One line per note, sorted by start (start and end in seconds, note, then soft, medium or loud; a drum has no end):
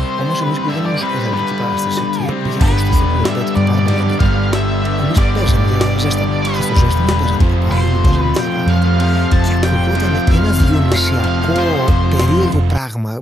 0.00 0.69 C3 medium
0.00 0.68 G3 medium
0.00 0.69 C4 medium
0.00 0.41 C5 medium
0.41 0.73 B4 medium
0.68 1.00 G2 medium
0.68 1.00 D3 medium
0.68 1.00 G3 medium
0.68 0.85 E5 medium
0.86 1.02 D5 medium
1.01 1.32 C3 medium
1.01 1.32 G3 medium
1.01 1.33 C4 medium
1.01 1.32 B4 medium
1.34 2.29 G2 medium
1.34 2.29 D3 medium
1.34 2.28 G3 medium
1.34 2.26 B4 medium
1.97 snare medium
2.29 2.60 C3 medium
2.29 2.61 G3 medium
2.29 2.61 C4 medium
2.29 mid tom medium
2.45 floor tom medium
2.60 2.93 G1 loud
2.60 3.86 G2 medium
2.60 3.24 G2 medium
2.60 3.87 D3 loud
2.60 3.24 D3 loud
2.60 3.88 G3 loud
2.60 2.93 G3 loud
2.60 2.94 B3 loud
2.60 2.94 D4 medium
2.60 2.94 G4 loud
2.60 3.28 B4 medium
2.60 kick loud
2.60 crash loud
2.60 ride loud
2.93 3.22 E1 loud
2.93 3.10 G3 medium
2.93 3.09 B3 medium
2.93 3.09 D4 medium
2.93 3.08 G4 medium
2.93 kick medium
2.93 ride medium
3.08 3.25 G3 medium
3.08 3.25 B3 medium
3.08 3.26 D4 medium
3.08 3.26 G4 medium
3.24 3.73 G2 loud
3.24 3.73 D3 medium
3.24 3.41 G3 medium
3.24 3.40 B3 medium
3.24 3.40 D4 loud
3.24 3.39 G4 loud
3.24 3.55 E5 loud
3.24 snare loud
3.24 ride loud
3.40 3.74 G3 medium
3.40 3.73 B3 medium
3.40 3.73 D4 medium
3.40 3.73 G4 medium
3.56 4.13 G2 medium
3.56 3.87 D5 medium
3.56 ride medium
3.74 4.05 G3 medium
3.74 4.04 B3 medium
3.74 4.04 D4 medium
3.74 4.03 G4 medium
3.87 5.14 G2 medium
3.87 5.15 D3 medium
3.87 5.15 G3 medium
3.87 4.19 D5 medium
3.87 ride medium
4.04 4.19 G3 medium
4.04 4.20 B3 medium
4.04 4.21 D4 medium
4.04 4.21 G4 medium
4.19 5.06 G1 medium
4.19 4.49 G2 medium
4.19 4.51 D3 medium
4.19 4.37 G3 medium
4.19 4.36 B3 medium
4.19 4.35 D4 medium
4.19 4.34 G4 medium
4.19 4.53 F5 loud
4.19 kick medium
4.19 ride medium
4.36 4.51 G3 medium
4.36 4.52 B3 medium
4.36 4.52 D4 medium
4.36 4.52 G4 medium
4.52 5.14 G2 medium
4.52 5.15 D3 medium
4.52 4.82 G3 loud
4.52 4.83 B3 loud
4.52 4.84 D4 loud
4.52 4.84 G4 loud
4.52 5.13 E5 loud
4.52 snare loud
4.52 ride loud
4.83 5.00 G3 medium
4.83 4.99 B3 medium
4.83 4.99 D4 medium
4.83 4.98 G4 medium
4.83 ride medium
4.99 5.15 G3 medium
4.99 5.15 B3 medium
4.99 5.16 D4 medium
4.99 5.17 G4 medium
5.15 5.45 G1 loud
5.15 6.42 G2 loud
5.15 5.79 G2 medium
5.15 6.42 D3 loud
5.15 5.79 D3 medium
5.15 5.47 G3 loud
5.15 6.43 G3 loud
5.15 5.47 B3 loud
5.15 5.47 D4 loud
5.15 5.48 G4 medium
5.15 5.80 D5 medium
5.15 kick loud
5.15 ride loud
5.48 6.62 G1 medium
5.48 5.65 G3 medium
5.48 5.65 B3 medium
5.48 5.64 D4 medium
5.48 5.64 G4 medium
5.48 kick medium
5.48 ride medium
5.65 5.80 G3 medium
5.65 5.80 B3 medium
5.65 5.80 D4 medium
5.65 5.81 G4 medium
5.80 6.28 G2 medium
5.80 6.29 D3 medium
5.80 5.97 G3 loud
5.80 5.96 B3 loud
5.80 5.96 D4 medium
5.80 5.95 G4 loud
5.80 6.11 D5 loud
5.80 snare loud
5.80 ride loud
5.96 6.28 G3 medium
5.96 6.28 B3 medium
5.96 6.27 D4 medium
5.96 6.26 G4 medium
6.12 6.45 D5 medium
6.12 ride medium
6.27 6.61 G3 medium
6.27 6.61 B3 medium
6.27 6.60 D4 medium
6.27 6.59 G4 medium
6.42 7.39 G2 medium
6.42 7.39 D3 medium
6.42 7.35 B4 medium
6.42 ride loud
6.47 7.40 G3 medium
6.60 6.74 G3 medium
6.60 6.75 B3 medium
6.60 6.75 D4 medium
6.60 6.76 G4 medium
6.75 7.33 E1 medium
6.75 7.06 G2 medium
6.75 7.07 D3 medium
6.75 6.93 G3 medium
6.75 6.93 B3 medium
6.75 6.92 D4 medium
6.75 6.91 G4 medium
6.75 kick medium
6.75 ride medium
6.92 7.08 G3 medium
6.92 7.08 B3 medium
6.92 7.09 D4 medium
6.92 7.09 G4 medium
7.09 7.39 G2 loud
7.09 7.39 D3 medium
7.09 7.39 G3 loud
7.09 7.39 B3 medium
7.09 7.39 D4 loud
7.09 7.40 G4 loud
7.09 snare loud
7.09 ride loud
7.40 7.69 F1 medium
7.40 7.70 F2 medium
7.40 8.70 F2 medium
7.40 7.70 C3 loud
7.40 8.67 C3 medium
7.40 7.58 F3 loud
7.40 8.68 F3 loud
7.40 7.57 A3 loud
7.40 7.57 C4 loud
7.40 7.56 F4 loud
7.40 kick loud
7.40 ride medium
7.56 7.71 F3 medium
7.56 7.72 A3 medium
7.56 7.72 C4 medium
7.56 7.72 F4 medium
7.71 8.06 F1 loud
7.71 8.36 F2 medium
7.71 8.35 C3 medium
7.71 8.04 F3 medium
7.71 8.04 A3 loud
7.71 8.05 C4 loud
7.71 8.06 F4 loud
7.71 8.18 C5 medium
7.71 crash loud
8.04 8.33 D2 loud
8.04 8.22 F3 medium
8.04 8.21 A3 medium
8.04 8.20 C4 medium
8.04 8.20 F4 medium
8.04 kick medium
8.04 ride medium
8.18 8.37 F3 medium
8.18 8.37 A3 medium
8.18 8.37 C4 medium
8.18 8.38 F4 medium
8.18 8.38 B4 medium
8.36 9.63 F2 loud
8.36 8.85 C3 loud
8.36 8.53 F3 loud
8.36 8.52 A3 loud
8.36 8.52 C4 loud
8.36 8.52 F4 loud
8.36 8.71 G5 loud
8.36 snare loud
8.36 ride loud
8.52 8.83 F3 medium
8.52 8.83 A3 medium
8.52 8.83 C4 medium
8.52 8.81 F4 medium
8.66 9.24 F2 medium
8.66 9.95 C3 medium
8.66 9.95 F3 medium
8.66 9.00 F5 loud
8.66 ride medium
8.70 9.95 F2 medium
8.83 9.16 F3 medium
8.83 9.15 A3 medium
8.83 9.14 C4 medium
8.83 9.13 F4 medium
8.99 9.30 F2 medium
8.99 9.31 C3 medium
8.99 9.31 F3 medium
8.99 9.34 F5 loud
8.99 ride medium
9.14 9.30 F3 medium
9.14 9.31 A3 medium
9.14 9.32 C4 medium
9.14 9.33 F4 medium
9.31 10.17 F1 medium
9.31 9.93 F2 medium
9.31 9.95 C3 medium
9.31 9.47 F3 medium
9.31 9.47 A3 medium
9.31 9.46 C4 medium
9.31 9.45 F4 medium
9.31 9.62 A5 loud
9.31 kick medium
9.31 ride medium
9.46 9.62 F3 medium
9.46 9.63 A3 medium
9.46 9.64 C4 medium
9.46 9.64 F4 medium
9.63 10.26 F2 loud
9.63 10.27 C3 medium
9.63 9.95 F3 loud
9.63 9.96 A3 medium
9.63 9.96 C4 loud
9.63 9.97 F4 loud
9.63 10.30 G5 loud
9.63 snare loud
9.63 ride loud
9.94 11.53 F2 medium
9.94 11.22 F2 medium
9.94 11.54 C3 loud
9.94 11.22 C3 loud
9.94 10.13 F3 medium
9.94 11.22 F3 loud
9.94 10.12 A3 medium
9.94 10.12 C4 medium
9.94 10.11 F4 medium
9.94 ride medium
10.12 10.27 F3 medium
10.12 10.28 A3 medium
10.12 10.28 C4 medium
10.12 10.28 F4 medium
10.27 10.56 F1 loud
10.27 10.91 F2 loud
10.27 10.91 C3 medium
10.27 10.59 F3 loud
10.27 10.60 A3 loud
10.27 10.60 C4 loud
10.27 10.61 F4 loud
10.27 10.73 F5 loud
10.27 kick loud
10.27 ride loud
10.60 11.73 F1 medium
10.60 10.77 F3 medium
10.60 10.76 A3 medium
10.60 10.75 C4 medium
10.60 10.75 F4 medium
10.60 kick medium
10.60 ride medium
10.73 10.91 A3 medium
10.73 10.92 C4 medium
10.73 10.92 F4 medium
10.73 10.90 E5 loud
10.78 10.91 F3 medium
10.92 11.40 F2 loud
10.92 11.40 C3 loud
10.92 11.08 F3 loud
10.92 11.07 A3 medium
10.92 11.07 C4 loud
10.92 11.06 F4 loud
10.92 snare loud
10.92 ride loud
10.96 11.26 F5 loud
11.07 11.40 F3 medium
11.07 11.39 A3 medium
11.07 11.39 C4 medium
11.07 11.39 F4 medium
11.23 12.50 F2 medium
11.23 12.50 C3 medium
11.23 12.50 F3 medium
11.23 ride medium
11.28 11.59 F5 medium
11.40 11.72 F3 medium
11.40 11.71 A3 medium
11.40 11.71 C4 medium
11.40 11.70 F4 medium
11.55 11.86 F2 medium
11.55 11.86 C3 medium
11.55 11.86 F3 medium
11.55 12.49 C5 medium
11.55 ride loud
11.71 11.86 F3 medium
11.71 11.87 A3 medium
11.71 11.87 C4 medium
11.71 11.88 F4 medium
11.87 12.45 F1 medium
11.87 12.51 F2 medium
11.87 12.50 C3 medium
11.87 12.04 F3 medium
11.87 12.04 A3 medium
11.87 12.03 C4 medium
11.87 12.02 F4 medium
11.87 kick medium
11.87 ride medium
12.03 12.18 F3 medium
12.03 12.19 A3 medium
12.03 12.20 C4 medium
12.03 12.20 F4 medium
12.19 12.78 F2 medium
12.19 12.78 C3 medium
12.19 12.50 F3 loud
12.19 12.51 A3 medium
12.19 12.51 C4 loud
12.19 12.52 F4 loud
12.19 snare loud
12.19 ride loud
12.51 12.78 F1 medium
12.51 12.69 F3 medium
12.51 12.69 A3 medium
12.51 12.68 C4 medium
12.51 12.67 F4 medium
12.51 ride medium
12.68 12.78 F3 medium
12.68 12.78 A3 medium
12.68 12.78 C4 medium
12.68 12.78 F4 medium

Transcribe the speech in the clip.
Όμως, εμείς, επειδή δεν είναι μουσικοθεατρική παράσταση και είχε το στοιχείο του ρεμπέτικου πάρα πολύ έντονο, εμείς παίζαμε για ζέσταμα. Και στο ζέσταμα παίζαμε παπάζογλου, παίζαμε τέτοια πράγματα. Και ακουγόταν ένα διονυσιακό, περίεργο πράγμα.